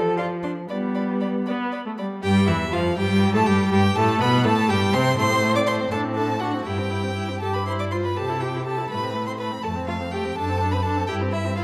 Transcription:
Already playing: F3 A4
0.18 F4 D5 C6
0.43 D4 D5 C6
0.69 G3 B3 D5 B5
0.95 D5 B5
1.21 D5 B5
1.46 B3 D5 B5
1.72 D5 B5
1.86 A3
1.98 G3 D5 B5
2.23 G2 G3 G4 G5
2.47 E2 E3 E4 E5
2.72 F2 F3 F4 F5
2.97 G2 G3 G4 G5
3.34 A2 A3 A4 A5
3.46 G2 G3 G4 G5
3.71 G2 G3 G4 G5
3.96 A2 A3 A4 A5
4.20 B2 B3 B4 B5
4.44 A2 A3 A4 A5
4.68 G2 G3 G4 G5
4.93 C3 C4 C5 C6
5.18 A2 A3 C5 C6
5.30 C4
5.43 A3
5.55 C4 D5 D6
5.67 A3 C5 C6
5.80 C4
5.91 A2 D4 A4 A5
6.04 C4
6.15 D4 A4 A5
6.28 C4
6.40 D4 F#4 F#5
6.53 C4
6.65 G2 E4 G4 G5
6.77 C4
6.90 E4
7.02 C4
7.15 E4
7.28 C4
7.40 G2 G4 A4 A5
7.54 B4 B5
7.66 E4 C5 C6
7.79 D5 D6
7.91 F4 C5 C6
8.04 B4 B5
8.16 C3 G4 A4 A5
8.29 E4
8.40 G4 G5
8.54 E4
8.65 G4 A4 A5
8.78 E4
8.90 A2 A3 B4 B5
9.02 C4
9.14 A3
9.27 C4 C5 C6
9.39 A3 B4 B5
9.51 C4
9.63 F2 A3 A4 A5
9.75 C4
9.87 A3 F4 F5
10.00 C4
10.11 A3 G4 G5
10.24 C4
10.36 F#2 D4 A4 A5
10.48 C4
10.60 D4
10.71 C4 B4 B5
10.83 D4 A4 A5
10.96 C4
11.07 G2 E4 G4 G5
11.21 C4
11.32 E4 E5
11.45 C4
11.56 E4 F4 F5

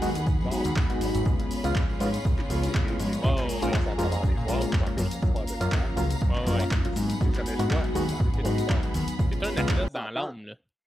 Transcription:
Already playing: G#4 F#5 B5
0.02 D#2 F#3 G#3 B3 D#4 F#4, open hi-hat, shaker
0.15 B3 D#4 F#4, closed hi-hat, tambourine, shaker
0.26 kick, tambourine, shaker
0.40 F#2 B3 D#4 F#4, tambourine
0.51 F#3 G#3 B3 D#4 F#4, open hi-hat, shaker
0.64 D#2 B3 D#4 F#4, closed hi-hat, tambourine, shaker
0.76 F#3 B3 D#4 F#4, kick, clap, tambourine, shaker
0.89 G#3 B3 D#4 F#4, closed hi-hat, tambourine
1.01 G#1 F#3 B3 D#4 F#4, open hi-hat, shaker
1.15 G#1, closed hi-hat, tambourine, shaker
1.25 F3 G#3 B3 C#4 F4 G#4 C#5, kick, tambourine, shaker
1.39 B3 C#4 G#4, closed hi-hat, tambourine
1.51 open hi-hat, shaker
1.63 C#2 G#3 B3 C#4 F4 G#4, closed hi-hat, tambourine, shaker
1.75 F3 B3 C#4 G#4, kick, clap, shaker
1.90 tambourine
2.00 G#2 F3 G#3 B3 C#4 F4 G#4, open hi-hat, shaker
2.13 B3 C#4 G#4, closed hi-hat, tambourine, shaker
2.25 C#2, kick, tambourine, shaker
2.38 C#2 B3 C#4 G#4, clap, tambourine
2.49 C#2 F3 G#3 B3 C#4 F4 G#4, open hi-hat, shaker
2.63 B3 C#4 G#4, closed hi-hat, tambourine, shaker
2.74 C#2 F3 B3 C#4 G#4, kick, clap, shaker
2.87 G#3 B3 C#4 F4 G#4, closed hi-hat, tambourine
2.99 G#2 F3 B3 C#4 G#4, open hi-hat, shaker
3.13 closed hi-hat, tambourine, shaker
3.24 A#1 F3 G#3 A#3 C#4 F4 G#4 A#5, kick, tambourine, shaker
3.37 A#3 C#4 G#4, clap, closed hi-hat, tambourine
3.49 open hi-hat, shaker
3.62 A#1 G#3 A#3 C#4 F4 G#4, closed hi-hat, tambourine, shaker
3.73 F3 C#4 G#4, kick, clap, tambourine, shaker
3.87 tambourine
3.98 F2 F3 G#3 A#3 C#4 F4 G#4, open hi-hat, shaker
4.11 A#3 C#4 G#4, closed hi-hat, tambourine, shaker
4.23 A#1, kick, tambourine, shaker
4.36 A#2 A#3 C#4 G#4, tambourine
4.48 A#1 F3 G#3 A#3 C#4 F4 G#4, open hi-hat, shaker
4.61 A#3 C#4 G#4, closed hi-hat, tambourine, shaker
4.73 F2 F3 A#3 G#4, kick, clap, shaker
4.86 G#3 A#3 C#4 F4 G#4, closed hi-hat, tambourine
4.97 F#2 F3 A#3 C#4 F5 A#5, open hi-hat, shaker
5.11 closed hi-hat, tambourine, shaker
5.22 F#2 F3 A#3 C#4 F4, kick, shaker
5.35 A#3 C#4, closed hi-hat, tambourine
5.47 open hi-hat, shaker
5.60 F#2 A#3 C#4 F4, closed hi-hat, tambourine, shaker
5.72 F3 A#3 C#4, kick, clap, tambourine, shaker
5.85 tambourine
5.96 C#2 F3 F#3 A#3 C#4 F4, open hi-hat, shaker
6.10 A#3 C#4, closed hi-hat, tambourine, shaker
6.21 F#2, kick, tambourine, shaker
6.35 F#2 A#3 C#4, clap, tambourine
6.46 F#2 F3 A#3 C#4 F4, open hi-hat, shaker
6.59 A#3 C#4, closed hi-hat, tambourine, shaker
6.71 F#2 F3 A#3, kick, clap, tambourine, shaker
6.84 F#3 A#3 C#4 F4, closed hi-hat, tambourine
6.95 G#2 F#3 B3 D#4 G#4 F#5 B5, open hi-hat, shaker
7.09 closed hi-hat, tambourine, shaker
7.20 G#2 F#3 G#3 B3 D#4 F#4, kick, shaker
7.34 B3 D#4, clap, closed hi-hat, tambourine
7.46 open hi-hat, shaker
7.58 G#2 G#3 B3 D#4 F#4, closed hi-hat, tambourine, shaker
7.70 F#3 B3 D#4, kick, clap, tambourine, shaker
7.84 closed hi-hat, tambourine
7.94 D#2 F#3 G#3 B3 D#4 F#4, open hi-hat, shaker
8.08 B3 D#4, closed hi-hat, tambourine, shaker
8.20 G#2, kick, shaker
8.33 G#1 B3 D#4, closed hi-hat, tambourine
8.44 G#2 F#3 G#3 B3 D#4 F#4, open hi-hat, shaker
8.58 B3 D#4, closed hi-hat, tambourine, shaker
8.69 F#3 B3 D#4, kick, clap, shaker
8.83 G#3 B3 D#4 F#4, closed hi-hat, tambourine
8.94 D#2 F#3 B3 D#4, open hi-hat, shaker
9.08 closed hi-hat, tambourine, shaker
9.19 C#2 F3 G#3 B3 C#4 F4 G#4 C#5, kick, tambourine, shaker
9.32 B3 C#4 G#4, closed hi-hat, tambourine
9.44 open hi-hat, shaker
9.57 C#2 G#3 B3 C#4 F4 G#4, closed hi-hat, tambourine, shaker
9.68 F3 C#4 G#4, kick, clap, shaker
9.82 tambourine

